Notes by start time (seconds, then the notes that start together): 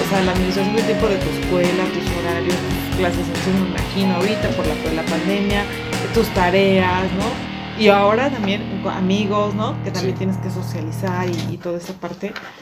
Already playing: E2 E3
0.14 D#2 D#3, snare
0.25 floor tom
0.35 C#2 C#3 G#3, kick, closed hi-hat
0.40 C#4
0.57 C#2 G#5, closed hi-hat
0.78 C#2 D#5, snare, closed hi-hat
1.00 B1 G#3 C#4, kick, closed hi-hat
1.04 C#3 C#5
1.21 C#2 A#4, kick, closed hi-hat
1.42 G#4, kick, closed hi-hat
1.64 C#2 C#3 G#3 D#4, snare, closed hi-hat
1.68 C#4
1.86 F#4, closed hi-hat
2.06 F#1 F#2 C#3 F#3, kick, closed hi-hat
2.29 closed hi-hat
2.50 C#2, snare, closed hi-hat
2.71 F#1 F#2 C#3 F#3, kick, closed hi-hat
2.92 F#1, kick, closed hi-hat
3.14 F#1, kick, closed hi-hat
3.35 F#1 F#2 C#3 F#3, snare, closed hi-hat
3.57 C#2, closed hi-hat
3.78 B1 B2 F#3 B3, kick, closed hi-hat
3.99 B1, closed hi-hat
4.04 G#5
4.21 B1 D#5, snare, closed hi-hat
4.43 G#1 B2 F#3 B3 C#5, kick, closed hi-hat
4.64 B1, kick, closed hi-hat
4.69 A#4
4.86 G#4, kick, closed hi-hat
5.07 B1 B2 F#3 B3 D#4, snare, closed hi-hat
5.29 A#4, closed hi-hat
5.50 D#1 D#2 A#2 D#3, kick, closed hi-hat
5.73 closed hi-hat
5.93 A#1, snare, closed hi-hat
6.14 D#1 D#2 A#2 D#3, kick, closed hi-hat
6.35 D#1, kick, snare
6.57 D#1, high tom
6.78 D#1 D#2 A#2, mid tom
6.83 D#3
6.89 mid tom
6.99 A#1, floor tom
7.10 floor tom
7.20 D#1 D#2 A#2 D#3, snare, floor tom